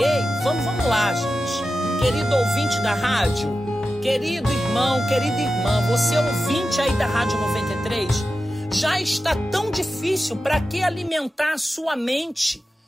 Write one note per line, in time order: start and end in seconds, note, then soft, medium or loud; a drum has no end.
0.00 0.38 G#2 medium
0.00 0.21 A#2 medium
0.00 1.02 C#4 medium
0.00 0.83 F4 medium
0.00 0.38 F5 loud
0.21 0.81 F2 medium
0.40 0.84 A#2 medium
0.40 1.64 F3 medium
0.40 0.82 F#5 loud
0.40 tambourine soft
0.58 cajon slap medium
0.63 1.83 A#3 medium
0.79 1.42 A#2 medium
0.79 1.23 F4 medium
0.79 1.21 F5 loud
0.79 cajon bass medium
0.79 cajon slap soft
0.79 tambourine loud
0.84 1.23 A#2 medium
1.05 1.99 C#4 medium
1.22 1.66 F2 medium
1.22 2.05 F4 medium
1.22 1.66 C#5 medium
1.41 tambourine soft
1.62 2.03 F#2 medium
1.62 2.84 F3 medium
1.62 2.03 D#5 medium
1.62 tambourine soft
1.82 1.99 A#3 medium
1.82 cajon slap soft
1.82 tambourine soft
2.02 3.61 G#2 medium
2.02 2.64 G#2 medium
2.02 2.44 G#4 medium
2.02 3.61 F5 loud
2.02 cajon bass medium
2.02 tambourine loud
2.21 cajon slap medium
2.21 tambourine soft
2.25 3.45 C4 medium
2.42 3.24 G#4 medium
2.42 cajon slap soft
2.66 3.24 G#2 medium
2.84 4.05 F3 medium
2.84 tambourine soft
3.02 4.26 G#3 medium
3.02 cajon slap medium
3.23 3.85 G#2 medium
3.23 3.65 G#4 medium
3.23 cajon bass medium
3.23 cajon slap soft
3.23 tambourine loud
3.46 4.46 C4 medium
3.67 4.42 G#4 medium
3.83 4.41 G#2 medium
3.83 cajon slap medium
3.83 tambourine soft
4.06 4.41 F3 medium
4.06 tambourine soft
4.25 4.46 G#3 medium
4.25 cajon slap soft
4.25 tambourine soft
4.44 4.86 F2 medium
4.44 5.07 A#2 medium
4.44 4.87 F4 medium
4.44 4.88 C#5 loud
4.44 cajon bass medium
4.44 tambourine medium
4.65 5.87 C#4 medium
4.65 cajon slap medium
4.65 tambourine soft
4.85 5.28 G#2 medium
4.85 5.28 F5 loud
5.08 5.67 F2 medium
5.26 5.67 A#2 medium
5.26 6.45 F3 medium
5.26 5.67 F#5 loud
5.26 tambourine soft
5.46 6.67 A#3 medium
5.46 cajon slap medium
5.65 6.27 A#2 medium
5.65 6.52 A#2 medium
5.65 6.07 F4 medium
5.65 6.48 F5 loud
5.65 cajon bass medium
5.65 cajon slap soft
5.65 tambourine medium
5.88 6.84 C#4 medium
6.08 6.88 F4 medium
6.27 6.87 F2 medium
6.27 cajon slap medium
6.27 tambourine soft
6.47 6.83 F3 medium
6.47 6.89 C#5 medium
6.47 tambourine soft
6.51 6.93 F2 medium
6.68 6.83 A#3 medium
6.68 cajon slap soft
6.68 tambourine soft
6.87 7.46 G#2 medium
6.87 7.26 G#4 medium
6.87 8.50 C5 loud
6.87 cajon bass loud
6.87 cajon slap soft
6.87 tambourine medium
6.92 8.52 D#2 medium
7.09 8.29 D#4 medium
7.09 cajon slap medium
7.28 8.09 G#4 medium
7.28 cajon slap soft
7.47 8.07 G#2 medium
7.68 8.90 D#3 medium
7.68 tambourine soft
7.90 9.10 C4 medium
7.90 cajon slap medium
8.09 8.69 G#2 medium
8.09 8.50 G#4 medium
8.09 cajon bass loud
8.09 tambourine medium
8.30 9.26 D#4 medium
8.30 cajon slap soft
8.51 9.27 G#4 medium
8.70 9.26 G#2 medium
8.70 cajon slap medium
8.91 9.31 D#3 medium
8.91 tambourine soft
9.11 9.26 C4 medium
9.31 10.52 G#2 medium
9.31 9.51 D#3 medium
9.31 9.93 C4 medium
9.31 9.71 D#4 medium
9.31 11.08 G#4 medium
9.31 cajon bass medium
9.31 cajon slap soft
9.53 10.12 D#3 medium
9.53 cajon slap soft
9.72 10.93 D#4 medium
9.72 cajon slap medium
9.94 10.33 C4 medium
9.94 cajon slap soft
10.13 10.73 D#3 medium
10.34 11.08 C4 medium
10.34 cajon slap soft
10.53 11.08 G#2 medium
10.53 cajon bass medium
10.53 cajon slap medium
10.74 11.08 D#3 medium
10.94 11.08 D#4 medium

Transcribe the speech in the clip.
Ei, vamos, vamos lá, gente. Querido ouvinte da rádio, querido irmão, querida irmã, você ouvinte aí da Rádio 93, já está tão difícil, para que alimentar a sua mente